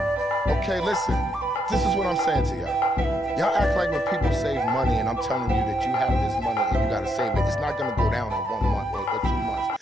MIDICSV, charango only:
0, 0, Header, 1, 2, 480
1, 0, Start_track
1, 0, Key_signature, 1, "minor"
1, 0, Tempo, 626305
1, 1323, Time_signature, 6, 3, 24, 8
1, 7484, End_track
2, 0, Start_track
2, 0, Title_t, "Charango"
2, 0, Program_c, 0, 24
2, 0, Note_on_c, 0, 71, 49
2, 0, Note_on_c, 0, 74, 58
2, 0, Note_on_c, 0, 79, 50
2, 0, Note_on_c, 0, 83, 59
2, 112, Note_off_c, 0, 79, 0
2, 114, Note_off_c, 0, 71, 0
2, 119, Note_off_c, 0, 74, 0
2, 122, Note_on_c, 0, 79, 50
2, 123, Note_off_c, 0, 83, 0
2, 123, Note_on_c, 0, 71, 55
2, 129, Note_on_c, 0, 74, 55
2, 135, Note_on_c, 0, 83, 60
2, 229, Note_off_c, 0, 83, 0
2, 238, Note_off_c, 0, 74, 0
2, 239, Note_on_c, 0, 83, 49
2, 240, Note_off_c, 0, 71, 0
2, 241, Note_off_c, 0, 79, 0
2, 247, Note_on_c, 0, 74, 45
2, 249, Note_on_c, 0, 71, 39
2, 357, Note_off_c, 0, 71, 0
2, 359, Note_off_c, 0, 74, 0
2, 360, Note_off_c, 0, 83, 0
2, 362, Note_on_c, 0, 67, 68
2, 366, Note_on_c, 0, 71, 73
2, 368, Note_on_c, 0, 74, 77
2, 368, Note_on_c, 0, 79, 70
2, 369, Note_on_c, 0, 83, 71
2, 591, Note_off_c, 0, 79, 0
2, 597, Note_off_c, 0, 71, 0
2, 597, Note_off_c, 0, 74, 0
2, 599, Note_off_c, 0, 83, 0
2, 600, Note_on_c, 0, 79, 51
2, 602, Note_off_c, 0, 67, 0
2, 606, Note_on_c, 0, 71, 57
2, 606, Note_on_c, 0, 74, 54
2, 609, Note_on_c, 0, 83, 65
2, 704, Note_off_c, 0, 83, 0
2, 713, Note_on_c, 0, 83, 48
2, 716, Note_off_c, 0, 74, 0
2, 721, Note_off_c, 0, 71, 0
2, 721, Note_off_c, 0, 79, 0
2, 725, Note_on_c, 0, 74, 47
2, 730, Note_on_c, 0, 71, 40
2, 831, Note_on_c, 0, 79, 48
2, 832, Note_off_c, 0, 71, 0
2, 835, Note_off_c, 0, 74, 0
2, 838, Note_off_c, 0, 83, 0
2, 842, Note_on_c, 0, 71, 57
2, 844, Note_on_c, 0, 74, 61
2, 847, Note_on_c, 0, 83, 58
2, 1069, Note_off_c, 0, 79, 0
2, 1075, Note_off_c, 0, 71, 0
2, 1077, Note_off_c, 0, 74, 0
2, 1077, Note_off_c, 0, 83, 0
2, 1078, Note_on_c, 0, 79, 47
2, 1084, Note_on_c, 0, 71, 53
2, 1086, Note_on_c, 0, 74, 54
2, 1086, Note_on_c, 0, 83, 53
2, 1176, Note_off_c, 0, 83, 0
2, 1185, Note_on_c, 0, 83, 44
2, 1187, Note_off_c, 0, 74, 0
2, 1190, Note_off_c, 0, 71, 0
2, 1196, Note_on_c, 0, 74, 48
2, 1199, Note_on_c, 0, 71, 39
2, 1200, Note_off_c, 0, 79, 0
2, 1310, Note_off_c, 0, 71, 0
2, 1314, Note_off_c, 0, 83, 0
2, 1315, Note_on_c, 0, 67, 73
2, 1316, Note_off_c, 0, 74, 0
2, 1316, Note_on_c, 0, 64, 66
2, 1317, Note_on_c, 0, 76, 71
2, 1319, Note_on_c, 0, 71, 76
2, 1322, Note_on_c, 0, 79, 76
2, 1534, Note_off_c, 0, 76, 0
2, 1539, Note_off_c, 0, 64, 0
2, 1542, Note_off_c, 0, 71, 0
2, 1543, Note_on_c, 0, 76, 54
2, 1545, Note_off_c, 0, 79, 0
2, 1548, Note_on_c, 0, 64, 62
2, 1551, Note_on_c, 0, 71, 60
2, 1554, Note_on_c, 0, 79, 58
2, 1559, Note_off_c, 0, 67, 0
2, 1657, Note_off_c, 0, 79, 0
2, 1662, Note_off_c, 0, 71, 0
2, 1666, Note_on_c, 0, 79, 47
2, 1671, Note_off_c, 0, 64, 0
2, 1672, Note_on_c, 0, 71, 38
2, 1673, Note_off_c, 0, 76, 0
2, 1680, Note_on_c, 0, 64, 37
2, 1791, Note_off_c, 0, 64, 0
2, 1792, Note_off_c, 0, 71, 0
2, 1794, Note_off_c, 0, 79, 0
2, 1796, Note_on_c, 0, 76, 56
2, 1800, Note_on_c, 0, 64, 52
2, 1801, Note_on_c, 0, 71, 54
2, 1804, Note_on_c, 0, 79, 57
2, 2028, Note_off_c, 0, 76, 0
2, 2030, Note_off_c, 0, 64, 0
2, 2037, Note_on_c, 0, 76, 56
2, 2038, Note_off_c, 0, 79, 0
2, 2039, Note_off_c, 0, 71, 0
2, 2039, Note_on_c, 0, 64, 57
2, 2047, Note_on_c, 0, 79, 64
2, 2048, Note_on_c, 0, 71, 57
2, 2151, Note_off_c, 0, 79, 0
2, 2160, Note_off_c, 0, 71, 0
2, 2160, Note_off_c, 0, 76, 0
2, 2160, Note_on_c, 0, 79, 46
2, 2161, Note_off_c, 0, 64, 0
2, 2169, Note_on_c, 0, 71, 46
2, 2176, Note_on_c, 0, 64, 41
2, 2276, Note_off_c, 0, 64, 0
2, 2278, Note_off_c, 0, 71, 0
2, 2278, Note_off_c, 0, 79, 0
2, 2282, Note_on_c, 0, 67, 65
2, 2285, Note_on_c, 0, 64, 70
2, 2285, Note_on_c, 0, 76, 75
2, 2287, Note_on_c, 0, 71, 78
2, 2287, Note_on_c, 0, 79, 78
2, 2502, Note_off_c, 0, 76, 0
2, 2512, Note_off_c, 0, 71, 0
2, 2512, Note_on_c, 0, 76, 55
2, 2513, Note_off_c, 0, 64, 0
2, 2520, Note_off_c, 0, 79, 0
2, 2521, Note_on_c, 0, 71, 52
2, 2522, Note_on_c, 0, 64, 58
2, 2523, Note_off_c, 0, 67, 0
2, 2529, Note_on_c, 0, 79, 54
2, 2629, Note_off_c, 0, 79, 0
2, 2636, Note_off_c, 0, 71, 0
2, 2638, Note_off_c, 0, 76, 0
2, 2638, Note_on_c, 0, 79, 49
2, 2643, Note_off_c, 0, 64, 0
2, 2645, Note_on_c, 0, 71, 45
2, 2651, Note_on_c, 0, 64, 40
2, 2756, Note_off_c, 0, 64, 0
2, 2761, Note_off_c, 0, 79, 0
2, 2761, Note_on_c, 0, 76, 48
2, 2762, Note_off_c, 0, 71, 0
2, 2765, Note_on_c, 0, 64, 54
2, 2771, Note_on_c, 0, 71, 56
2, 2774, Note_on_c, 0, 79, 56
2, 2992, Note_off_c, 0, 64, 0
2, 2994, Note_off_c, 0, 76, 0
2, 2999, Note_off_c, 0, 71, 0
2, 3001, Note_off_c, 0, 79, 0
2, 3001, Note_on_c, 0, 64, 51
2, 3004, Note_on_c, 0, 76, 55
2, 3009, Note_on_c, 0, 71, 53
2, 3010, Note_on_c, 0, 79, 63
2, 3109, Note_off_c, 0, 79, 0
2, 3113, Note_off_c, 0, 71, 0
2, 3118, Note_off_c, 0, 64, 0
2, 3118, Note_on_c, 0, 79, 45
2, 3122, Note_on_c, 0, 71, 42
2, 3124, Note_off_c, 0, 76, 0
2, 3128, Note_on_c, 0, 64, 34
2, 3234, Note_off_c, 0, 71, 0
2, 3238, Note_off_c, 0, 64, 0
2, 3241, Note_off_c, 0, 79, 0
2, 3242, Note_on_c, 0, 67, 62
2, 3243, Note_on_c, 0, 71, 73
2, 3243, Note_on_c, 0, 76, 60
2, 3247, Note_on_c, 0, 64, 70
2, 3249, Note_on_c, 0, 79, 68
2, 3473, Note_off_c, 0, 76, 0
2, 3476, Note_off_c, 0, 64, 0
2, 3482, Note_on_c, 0, 76, 52
2, 3483, Note_off_c, 0, 67, 0
2, 3483, Note_off_c, 0, 71, 0
2, 3486, Note_off_c, 0, 79, 0
2, 3486, Note_on_c, 0, 64, 51
2, 3493, Note_on_c, 0, 71, 61
2, 3496, Note_on_c, 0, 79, 60
2, 3585, Note_off_c, 0, 79, 0
2, 3594, Note_on_c, 0, 79, 48
2, 3595, Note_off_c, 0, 71, 0
2, 3597, Note_off_c, 0, 64, 0
2, 3603, Note_off_c, 0, 76, 0
2, 3604, Note_on_c, 0, 71, 41
2, 3607, Note_on_c, 0, 64, 36
2, 3710, Note_off_c, 0, 64, 0
2, 3714, Note_off_c, 0, 71, 0
2, 3715, Note_off_c, 0, 79, 0
2, 3716, Note_on_c, 0, 76, 48
2, 3719, Note_on_c, 0, 64, 52
2, 3723, Note_on_c, 0, 71, 52
2, 3724, Note_on_c, 0, 79, 54
2, 3947, Note_off_c, 0, 76, 0
2, 3951, Note_off_c, 0, 64, 0
2, 3956, Note_off_c, 0, 71, 0
2, 3957, Note_on_c, 0, 76, 51
2, 3961, Note_off_c, 0, 79, 0
2, 3961, Note_on_c, 0, 64, 55
2, 3965, Note_on_c, 0, 71, 58
2, 3970, Note_on_c, 0, 79, 61
2, 4071, Note_off_c, 0, 79, 0
2, 4077, Note_off_c, 0, 71, 0
2, 4080, Note_off_c, 0, 76, 0
2, 4080, Note_on_c, 0, 79, 47
2, 4082, Note_off_c, 0, 64, 0
2, 4086, Note_on_c, 0, 71, 41
2, 4095, Note_on_c, 0, 64, 35
2, 4201, Note_off_c, 0, 64, 0
2, 4202, Note_off_c, 0, 79, 0
2, 4205, Note_off_c, 0, 71, 0
2, 4208, Note_on_c, 0, 76, 62
2, 4209, Note_on_c, 0, 67, 66
2, 4210, Note_on_c, 0, 64, 73
2, 4210, Note_on_c, 0, 72, 69
2, 4215, Note_on_c, 0, 79, 68
2, 4444, Note_off_c, 0, 76, 0
2, 4446, Note_off_c, 0, 67, 0
2, 4447, Note_off_c, 0, 64, 0
2, 4447, Note_off_c, 0, 72, 0
2, 4449, Note_off_c, 0, 79, 0
2, 4453, Note_on_c, 0, 76, 52
2, 4458, Note_on_c, 0, 64, 58
2, 4463, Note_on_c, 0, 72, 54
2, 4467, Note_on_c, 0, 79, 61
2, 4548, Note_off_c, 0, 72, 0
2, 4550, Note_off_c, 0, 79, 0
2, 4553, Note_off_c, 0, 64, 0
2, 4557, Note_on_c, 0, 72, 43
2, 4559, Note_on_c, 0, 79, 45
2, 4563, Note_on_c, 0, 64, 37
2, 4568, Note_off_c, 0, 76, 0
2, 4674, Note_off_c, 0, 64, 0
2, 4676, Note_off_c, 0, 72, 0
2, 4676, Note_off_c, 0, 79, 0
2, 4676, Note_on_c, 0, 76, 54
2, 4683, Note_on_c, 0, 64, 54
2, 4685, Note_on_c, 0, 79, 53
2, 4686, Note_on_c, 0, 72, 58
2, 4905, Note_off_c, 0, 64, 0
2, 4907, Note_off_c, 0, 76, 0
2, 4910, Note_off_c, 0, 72, 0
2, 4914, Note_on_c, 0, 64, 57
2, 4915, Note_off_c, 0, 79, 0
2, 4916, Note_on_c, 0, 76, 56
2, 4920, Note_on_c, 0, 72, 59
2, 4925, Note_on_c, 0, 79, 56
2, 5038, Note_off_c, 0, 64, 0
2, 5039, Note_off_c, 0, 76, 0
2, 5040, Note_off_c, 0, 72, 0
2, 5040, Note_off_c, 0, 79, 0
2, 5049, Note_on_c, 0, 72, 43
2, 5049, Note_on_c, 0, 79, 50
2, 5055, Note_on_c, 0, 64, 41
2, 5156, Note_off_c, 0, 72, 0
2, 5158, Note_off_c, 0, 64, 0
2, 5159, Note_off_c, 0, 79, 0
2, 5160, Note_on_c, 0, 67, 65
2, 5165, Note_on_c, 0, 72, 75
2, 5167, Note_on_c, 0, 76, 60
2, 5168, Note_on_c, 0, 64, 70
2, 5168, Note_on_c, 0, 79, 70
2, 5383, Note_off_c, 0, 76, 0
2, 5391, Note_off_c, 0, 64, 0
2, 5392, Note_on_c, 0, 76, 51
2, 5395, Note_off_c, 0, 72, 0
2, 5396, Note_off_c, 0, 79, 0
2, 5400, Note_on_c, 0, 64, 52
2, 5401, Note_off_c, 0, 67, 0
2, 5404, Note_on_c, 0, 72, 54
2, 5405, Note_on_c, 0, 79, 62
2, 5502, Note_off_c, 0, 79, 0
2, 5507, Note_off_c, 0, 72, 0
2, 5511, Note_on_c, 0, 79, 52
2, 5516, Note_off_c, 0, 64, 0
2, 5517, Note_on_c, 0, 72, 42
2, 5518, Note_off_c, 0, 76, 0
2, 5525, Note_on_c, 0, 64, 37
2, 5625, Note_off_c, 0, 79, 0
2, 5634, Note_off_c, 0, 72, 0
2, 5634, Note_on_c, 0, 79, 49
2, 5637, Note_on_c, 0, 74, 51
2, 5638, Note_off_c, 0, 64, 0
2, 5641, Note_on_c, 0, 83, 60
2, 5642, Note_on_c, 0, 71, 47
2, 5865, Note_off_c, 0, 79, 0
2, 5866, Note_off_c, 0, 71, 0
2, 5873, Note_off_c, 0, 74, 0
2, 5874, Note_on_c, 0, 79, 53
2, 5875, Note_off_c, 0, 83, 0
2, 5876, Note_on_c, 0, 71, 53
2, 5882, Note_on_c, 0, 74, 50
2, 5884, Note_on_c, 0, 83, 57
2, 5992, Note_off_c, 0, 83, 0
2, 5994, Note_off_c, 0, 74, 0
2, 5995, Note_off_c, 0, 71, 0
2, 5998, Note_off_c, 0, 79, 0
2, 6001, Note_on_c, 0, 83, 43
2, 6003, Note_on_c, 0, 74, 39
2, 6004, Note_on_c, 0, 71, 36
2, 6108, Note_off_c, 0, 71, 0
2, 6110, Note_off_c, 0, 83, 0
2, 6113, Note_off_c, 0, 74, 0
2, 6115, Note_on_c, 0, 79, 67
2, 6117, Note_on_c, 0, 67, 67
2, 6118, Note_on_c, 0, 71, 73
2, 6119, Note_on_c, 0, 83, 75
2, 6122, Note_on_c, 0, 74, 69
2, 6354, Note_off_c, 0, 79, 0
2, 6358, Note_off_c, 0, 71, 0
2, 6360, Note_off_c, 0, 67, 0
2, 6361, Note_off_c, 0, 83, 0
2, 6362, Note_off_c, 0, 74, 0
2, 6363, Note_on_c, 0, 79, 52
2, 6367, Note_on_c, 0, 71, 57
2, 6372, Note_on_c, 0, 74, 58
2, 6374, Note_on_c, 0, 83, 61
2, 6482, Note_off_c, 0, 79, 0
2, 6483, Note_off_c, 0, 83, 0
2, 6484, Note_off_c, 0, 71, 0
2, 6487, Note_off_c, 0, 74, 0
2, 6492, Note_on_c, 0, 83, 44
2, 6500, Note_on_c, 0, 74, 42
2, 6508, Note_on_c, 0, 71, 36
2, 6604, Note_off_c, 0, 71, 0
2, 6606, Note_off_c, 0, 74, 0
2, 6607, Note_off_c, 0, 83, 0
2, 6609, Note_on_c, 0, 79, 48
2, 6613, Note_on_c, 0, 71, 60
2, 6615, Note_on_c, 0, 74, 49
2, 6622, Note_on_c, 0, 83, 61
2, 6844, Note_off_c, 0, 79, 0
2, 6847, Note_off_c, 0, 71, 0
2, 6848, Note_off_c, 0, 74, 0
2, 6852, Note_off_c, 0, 83, 0
2, 6853, Note_on_c, 0, 79, 54
2, 6857, Note_on_c, 0, 71, 55
2, 6863, Note_on_c, 0, 74, 52
2, 6863, Note_on_c, 0, 83, 63
2, 6959, Note_off_c, 0, 83, 0
2, 6967, Note_off_c, 0, 79, 0
2, 6968, Note_on_c, 0, 83, 52
2, 6969, Note_off_c, 0, 71, 0
2, 6969, Note_off_c, 0, 74, 0
2, 6979, Note_on_c, 0, 74, 45
2, 6983, Note_on_c, 0, 71, 37
2, 7079, Note_off_c, 0, 83, 0
2, 7081, Note_off_c, 0, 71, 0
2, 7084, Note_on_c, 0, 64, 78
2, 7085, Note_on_c, 0, 67, 66
2, 7087, Note_on_c, 0, 79, 65
2, 7088, Note_off_c, 0, 74, 0
2, 7088, Note_on_c, 0, 83, 78
2, 7091, Note_on_c, 0, 76, 72
2, 7319, Note_off_c, 0, 79, 0
2, 7323, Note_off_c, 0, 64, 0
2, 7323, Note_off_c, 0, 67, 0
2, 7324, Note_off_c, 0, 83, 0
2, 7326, Note_off_c, 0, 76, 0
2, 7328, Note_on_c, 0, 79, 56
2, 7331, Note_on_c, 0, 64, 55
2, 7337, Note_on_c, 0, 76, 58
2, 7339, Note_on_c, 0, 83, 57
2, 7444, Note_off_c, 0, 79, 0
2, 7446, Note_off_c, 0, 64, 0
2, 7446, Note_off_c, 0, 76, 0
2, 7446, Note_off_c, 0, 83, 0
2, 7455, Note_on_c, 0, 83, 46
2, 7456, Note_on_c, 0, 76, 41
2, 7460, Note_on_c, 0, 64, 36
2, 7484, Note_off_c, 0, 64, 0
2, 7484, Note_off_c, 0, 76, 0
2, 7484, Note_off_c, 0, 83, 0
2, 7484, End_track
0, 0, End_of_file